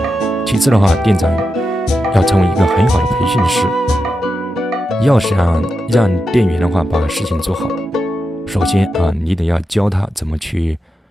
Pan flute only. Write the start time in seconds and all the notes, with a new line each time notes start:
Already playing: C#5
0.88 G4
1.22 E4
1.56 F#4
1.90 E4
2.24 G4
2.57 A4
2.91 B4